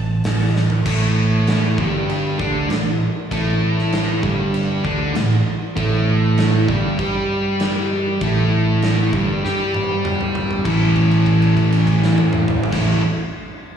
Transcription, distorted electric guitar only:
0.86 1.77 A2 medium
0.86 1.77 A3 loud
1.78 2.38 G2 medium
1.78 2.39 G3 medium
2.38 2.69 D3 medium
2.38 2.69 D4 loud
2.69 2.94 A2 medium
3.31 4.22 A2 medium
3.31 4.23 A3 medium
4.22 4.83 G2 medium
4.22 4.83 G3 medium
4.83 5.14 D3 medium
4.83 5.14 D4 loud
5.15 5.40 A2 medium
5.75 6.67 A2 medium
5.75 6.67 A3 loud
6.69 6.98 G2 medium
6.69 6.98 G3 medium
6.99 8.20 G3 medium
6.99 8.21 G4 loud
8.22 9.12 A2 loud
8.22 9.13 A3 medium
9.14 9.43 G2 medium
9.14 9.43 G3 loud
9.44 10.65 G3 medium
9.44 10.65 G4 loud
10.64 12.71 A2 medium
10.64 12.72 E3 medium
10.64 12.73 A3 loud
10.64 12.73 C#4 medium
10.64 12.74 E4 medium
10.64 12.75 A4 loud
12.71 12.99 A2 medium
12.71 13.00 E3 medium
12.71 13.01 A3 loud
12.71 13.01 C#4 medium
12.71 13.01 E4 medium
12.75 13.02 A4 medium

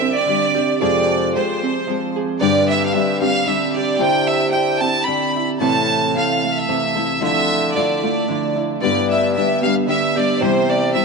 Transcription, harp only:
0.00 0.24 D3 medium
0.00 1.16 A3 medium
0.00 1.62 C4 medium
0.25 0.85 D3 medium
0.55 2.22 G4 medium
0.81 1.86 F3 medium
1.63 3.21 C4 medium
1.87 2.46 F3 medium
2.16 3.82 G#4 medium
2.41 3.47 D3 medium
3.22 4.80 C4 medium
3.48 3.98 D3 medium
3.76 6.11 G4 medium
4.00 5.06 D3 medium
4.80 7.80 C4 medium
5.07 5.66 D3 medium
5.36 6.96 E4 medium
5.61 6.68 C3 medium
6.43 8.03 A3 medium
6.69 7.27 C3 medium
6.97 8.56 E4 medium
7.23 8.27 D3 medium
8.03 11.05 A3 medium
8.28 8.80 D3 medium
8.56 11.05 E4 medium
8.81 9.85 D3 medium
9.61 11.05 B3 medium
9.86 10.45 D3 medium
10.15 11.05 G4 medium
10.40 11.05 E3 medium

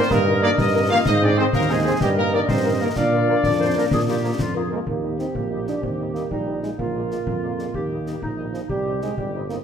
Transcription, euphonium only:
0.10 0.24 A#3 medium
0.42 0.59 D4 medium
0.58 0.89 D#4 medium
0.90 1.04 F4 medium
1.07 1.13 D#4 medium
1.22 1.29 D4 medium
1.39 1.46 C4 medium
1.54 1.68 A#3 medium
1.71 1.85 G#3 medium
2.02 2.16 G3 medium
2.18 2.36 A#3 medium
2.34 2.49 D4 medium
2.50 2.79 C4 medium
2.81 2.88 A#3 medium
2.97 4.68 D4 medium
4.72 4.79 G#3 medium
4.89 5.18 A#3 medium
5.19 5.37 C4 medium
5.35 5.67 A#3 medium
5.68 5.84 D4 medium
5.82 6.13 C4 medium
6.14 6.29 A#3 medium
6.31 6.60 G3 medium
6.63 6.70 G#3 medium
6.78 8.34 A#3 medium
8.52 8.60 F3 medium
8.70 9.00 G3 medium
9.02 9.17 G#3 medium
9.18 9.32 G3 medium
9.49 9.56 A#3 medium

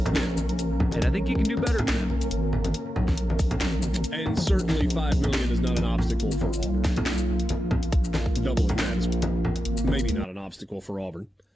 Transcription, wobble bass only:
0.00 0.14 A#1 loud
0.16 1.01 A#1 loud
1.02 1.44 A#1 medium
1.88 2.30 B1 loud
2.31 2.73 G#1 loud
2.96 3.59 A#1 medium
3.61 4.04 A#1 loud
4.47 5.32 A#1 medium
5.33 6.18 A#1 loud
6.20 6.62 G#1 loud
6.63 7.48 B1 loud
7.50 7.91 A#1 loud
7.92 8.77 A#1 loud
8.79 9.64 A#1 medium
9.65 10.07 G#1 loud
10.09 10.24 C#2 loud

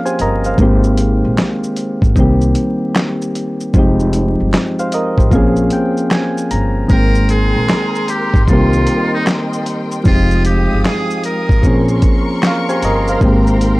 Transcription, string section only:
6.89 10.02 A#4 medium
6.89 11.59 G5 medium
6.89 8.46 A#5 medium
6.89 10.02 C6 medium
8.48 10.04 D#5 medium
10.05 11.62 G#3 medium
10.05 11.62 F5 medium
10.05 11.62 D#6 medium
11.64 13.79 A#4 medium
11.64 13.79 A#5 medium
11.64 13.79 C6 medium
11.64 13.20 C#6 medium
13.22 13.79 G5 medium

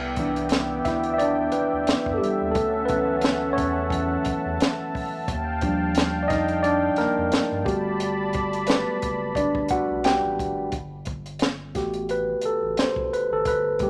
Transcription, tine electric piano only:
0.19 1.16 E3 medium
0.19 1.16 B3 soft
0.19 1.16 D4 medium
0.85 1.12 E4 medium
0.85 1.10 E5 medium
1.14 1.19 E5 medium
1.18 1.52 D4 medium
1.18 1.54 D5 loud
1.52 2.12 B3 medium
1.52 2.10 B4 medium
2.13 2.20 A4 medium
2.18 2.37 G3 medium
2.18 2.34 G4 medium
2.51 2.85 A4 medium
2.56 2.87 A3 medium
2.85 3.89 E3 medium
2.85 3.89 F#3 soft
2.85 3.57 B4 medium
2.90 3.53 B3 medium
2.90 3.57 C#4 medium
3.53 4.87 C#5 medium
3.58 3.89 C#4 medium
3.90 4.21 E3 medium
3.90 4.21 F#3 soft
3.90 4.22 C#4 medium
5.62 6.08 F3 medium
5.62 6.09 G3 medium
5.62 6.09 D4 medium
6.23 6.29 D5 medium
6.28 6.45 D#4 medium
6.28 6.44 D#5 loud
6.63 6.80 D4 medium
6.63 6.78 D5 loud
6.98 7.63 A#3 medium
6.98 7.68 A#4 medium
7.65 8.31 G3 medium
7.65 8.65 A3 soft
7.65 8.65 B3 medium
7.65 8.64 F#4 medium
7.65 8.30 G4 medium
8.68 8.99 F#3 medium
8.68 8.99 A3 soft
8.68 9.33 B3 medium
8.68 9.38 B4 medium
9.36 9.69 D4 medium
9.36 9.68 D5 loud
9.71 10.03 F#4 medium
9.71 10.06 F#5 medium
10.05 10.55 G4 medium
10.05 10.54 G5 loud
11.75 12.22 A3 soft
11.75 12.23 B3 medium
11.75 12.22 F#4 soft
11.75 12.11 G4 medium
12.11 12.45 B4 medium
12.46 12.80 A4 medium
12.79 13.14 C5 loud
13.13 13.32 B4 medium
13.33 13.46 A4 medium
13.48 13.78 B4 medium
13.81 13.89 G3 medium
13.81 13.89 A3 soft
13.81 13.89 B3 medium
13.81 13.89 G4 medium

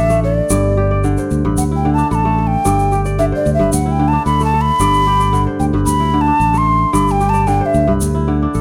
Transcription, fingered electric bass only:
0.00 0.40 A1 loud
0.50 1.16 G1 medium
1.31 1.42 D2 medium
1.45 1.55 A1 medium
1.58 2.02 D2 loud
2.11 2.55 A1 medium
2.66 3.31 G1 medium
3.46 3.57 D2 medium
3.59 3.70 G1 medium
3.73 4.17 D2 loud
4.26 4.70 D2 loud
4.79 5.46 G1 medium
5.60 5.71 D2 medium
5.73 5.84 G1 medium
5.86 6.30 D2 loud
6.40 6.84 A1 medium
6.93 7.60 G1 loud
7.74 7.85 D2 medium
7.88 7.99 C2 medium
8.02 8.46 D2 loud
8.55 8.60 A1 loud

